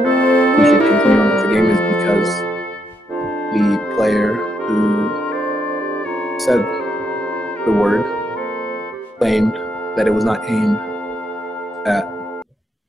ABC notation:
X:1
M:6/8
L:1/16
Q:3/8=78
K:F
V:1 name="Flute"
c4 d2 e2 c2 G2 | F6 z6 | a6 c'6 | c'12 |
b12 | b6 c'4 z2 | a12- | a12 |]
V:2 name="Oboe"
A6 B6 | A8- A2 z2 | c12 | B6 d6 |
_d6 c6 | B6 A4 z2 | f12- | f12 |]
V:3 name="Clarinet"
A6 G6 | A8- A z3 | F4 A2 G4 F2 | G4 B2 c4 G2 |
F4 A2 G4 F2 | G4 B2 c4 G2 | A12- | A12 |]
V:4 name="French horn"
C4 D2 E2 C2 G,2 | F,6 z6 | D6 C6 | D12 |
_D12 | C6 B,3 z3 | C12- | C12 |]
V:5 name="Bassoon" clef=bass
F,,6 C,,6 | F,,8- F,,2 z2 | F,,12- | F,,12 |
F,,12- | F,,8- F,,2 z2 | F,,12- | F,,12 |]